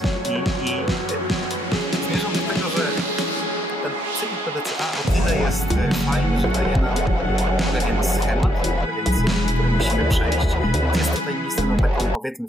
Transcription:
0.00 1.68 F#2 medium
0.00 1.68 F#3 medium
0.00 1.68 A3 medium
0.00 5.03 C#4 medium
0.00 1.68 C#5 medium
0.00 0.13 C#5 medium
0.00 kick loud
0.00 snare medium
0.00 riser medium
0.15 0.23 F#4 medium
0.25 0.34 C#5 medium
0.25 closed hi-hat medium
0.36 0.44 F#4 medium
0.36 cross-stick medium
0.46 0.55 C#5 medium
0.46 kick medium
0.46 snare medium
0.57 0.65 F#4 medium
0.67 0.76 F#4 medium
0.67 closed hi-hat medium
0.78 0.86 B4 medium
0.88 0.97 F#4 medium
0.88 kick medium
0.88 snare medium
0.99 1.07 F#4 medium
1.09 1.18 C#5 medium
1.09 closed hi-hat medium
1.20 1.28 F#4 medium
1.30 1.39 F#4 medium
1.30 kick medium
1.30 snare medium
1.41 1.49 F#4 medium
1.51 1.60 B4 medium
1.51 closed hi-hat medium
1.62 1.70 F#4 medium
1.72 5.04 E2 medium
1.72 5.04 E3 medium
1.72 5.04 G#3 medium
1.72 5.04 G#4 medium
1.72 1.81 G#4 loud
1.72 kick loud
1.72 snare medium
1.83 1.91 C#4 medium
1.93 2.02 C#4 medium
1.93 snare medium
1.93 closed hi-hat medium
2.04 2.12 C#4 medium
2.14 2.23 G#4 medium
2.14 kick loud
2.14 snare medium
2.25 2.33 C#4 medium
2.35 2.44 C#4 medium
2.35 snare medium
2.35 closed hi-hat medium
2.45 2.54 E4 loud
2.56 2.65 C#4 medium
2.56 kick medium
2.56 snare medium
2.67 2.75 C#4 medium
2.77 2.86 G#4 loud
2.77 snare medium
2.77 closed hi-hat medium
2.88 2.96 C#4 medium
2.98 3.07 C#4 medium
2.98 kick loud
2.98 snare medium
3.08 3.17 G#4 medium
3.18 3.28 C#4 medium
3.18 snare medium
3.18 closed hi-hat medium
3.29 3.38 C#4 medium
3.40 noise sweep medium
4.65 snare medium
4.79 snare medium
4.93 snare loud
5.07 5.27 F#1 medium
5.07 8.40 F#3 medium
5.07 8.40 C#4 medium
5.07 12.15 G#4 medium
5.07 8.40 A4 medium
5.07 8.40 F#5 medium
5.07 kick loud
5.07 crash loud
5.07 impact medium
5.28 5.48 F#1 loud
5.28 closed hi-hat medium
5.70 5.79 C#2 loud
5.70 closed hi-hat medium
5.81 6.42 F#1 loud
5.91 snare loud
6.12 closed hi-hat medium
6.44 6.63 A1 loud
6.44 cross-stick medium
6.54 closed hi-hat medium
6.65 7.26 E1 loud
6.65 cross-stick medium
6.75 kick loud
6.96 closed hi-hat medium
7.07 kick medium
7.28 7.71 F#1 loud
7.38 closed hi-hat medium
7.59 snare loud
7.71 7.89 F1 loud
7.80 closed hi-hat medium
7.91 8.41 F#1 medium
8.22 closed hi-hat medium
8.43 8.62 E1 loud
8.43 11.75 E3 medium
8.43 11.75 E4 medium
8.43 11.75 B4 medium
8.43 11.75 B5 medium
8.43 kick loud
8.64 8.83 E1 loud
8.64 closed hi-hat medium
9.06 9.15 B1 loud
9.06 closed hi-hat medium
9.17 9.78 E1 loud
9.27 snare loud
9.48 closed hi-hat medium
9.80 9.99 G#1 medium
9.80 cross-stick medium
9.90 closed hi-hat medium
10.01 10.62 D2 loud
10.01 cross-stick medium
10.11 kick loud
10.32 closed hi-hat medium
10.43 kick medium
10.64 10.72 E1 loud
10.74 11.14 D2 medium
10.74 closed hi-hat medium
10.95 snare loud
11.16 closed hi-hat medium
11.58 11.77 E1 loud
11.58 cross-stick medium
11.58 closed hi-hat medium
11.79 11.98 F#1 loud
11.79 12.15 F#3 medium
11.79 12.15 F#4 medium
11.79 12.15 A4 medium
11.79 12.15 C#5 medium
11.79 kick loud
12.00 12.15 F#1 loud
12.00 closed hi-hat medium

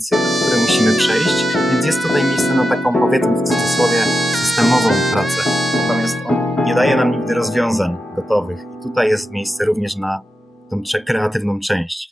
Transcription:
0.12 0.35 C#3 medium
0.12 0.35 F#3 medium
0.12 0.35 B3 medium
0.12 0.35 E4 medium
0.12 0.35 A4 medium
0.12 1.01 D5 loud
0.41 0.61 C#3 medium
0.41 0.61 F#3 medium
0.41 0.62 B3 medium
0.41 0.61 E4 medium
0.41 0.61 A4 medium
0.68 1.10 C#3 medium
0.68 1.10 F#3 medium
0.68 1.10 B3 medium
0.68 1.10 E4 medium
0.68 1.10 F#4 medium
1.00 1.57 B4 medium
1.25 1.46 C#3 medium
1.25 1.46 F#3 medium
1.25 1.46 B3 medium
1.25 1.46 E4 medium
1.25 1.46 A4 medium
1.54 1.95 C#3 medium
1.54 1.95 F#3 medium
1.54 1.95 B3 medium
1.54 1.95 E4 medium
1.54 1.95 A4 medium
1.54 1.82 A4 medium
1.83 2.90 B4 medium
2.09 2.30 C#3 medium
2.09 2.30 F#3 medium
2.09 2.30 B3 medium
2.09 2.30 E4 medium
2.09 2.30 B4 medium
2.38 2.79 C#3 medium
2.38 2.79 F#3 medium
2.38 2.79 B3 medium
2.38 2.79 E4 medium
2.38 2.79 B4 medium
2.94 3.15 C#3 medium
2.94 3.15 F#3 medium
2.94 3.15 B3 medium
2.94 3.15 E4 medium
2.94 3.15 F#4 medium
2.94 3.46 A5 medium
3.21 3.50 C#3 medium
3.21 3.50 F#3 medium
3.21 3.50 B3 medium
3.21 3.50 E4 medium
3.21 3.50 A4 medium
3.49 3.72 C3 medium
3.49 3.72 F3 medium
3.49 3.72 A#3 medium
3.49 3.72 D#4 medium
3.49 3.72 G#4 medium
3.49 4.36 C#5 loud
3.77 3.98 C3 medium
3.77 3.98 F3 medium
3.77 3.98 A#3 medium
3.77 3.98 D#4 medium
3.77 3.98 G#4 medium
4.05 4.47 C3 medium
4.05 4.47 F3 medium
4.05 4.47 A#3 medium
4.05 4.47 D#4 medium
4.05 4.47 G#4 medium
4.34 4.91 A#4 loud
4.61 4.82 C3 medium
4.61 4.82 F3 medium
4.61 4.82 A#3 medium
4.61 4.82 D#4 medium
4.61 4.82 G#4 medium
4.89 5.31 C3 medium
4.89 5.31 F3 medium
4.89 5.31 A#3 medium
4.89 5.31 D#4 medium
4.89 5.31 G4 medium
4.89 5.16 C5 loud
5.17 6.25 C#5 medium
5.45 5.66 C3 medium
5.45 5.66 F3 medium
5.45 5.66 A#3 medium
5.45 5.67 D#4 medium
5.45 5.67 G#4 medium
5.73 6.15 C3 medium
5.73 6.15 F3 medium
5.73 6.15 A#3 medium
5.73 6.15 D#4 medium
5.73 6.15 G#4 medium
6.29 6.50 C3 medium
6.29 6.50 F3 medium
6.29 6.50 A#3 medium
6.29 6.50 D#4 medium
6.29 6.50 G#4 medium
6.57 6.85 C3 medium
6.57 6.86 F3 medium
6.57 6.86 A#3 medium
6.57 6.86 D#4 medium
6.57 6.86 G#4 medium
6.83 11.24 B2 medium
6.83 11.25 E3 medium
6.83 11.26 A3 medium
6.83 11.27 D4 medium
6.83 11.28 G4 medium

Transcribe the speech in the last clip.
cykl, który musimy przejść, więc jest tutaj miejsce na taką, powiedzmy w cudzysłowie, systemową pracę. Natomiast on nie daje nam nigdy rozwiązań gotowych i tutaj jest miejsce również na tą kreatywną część.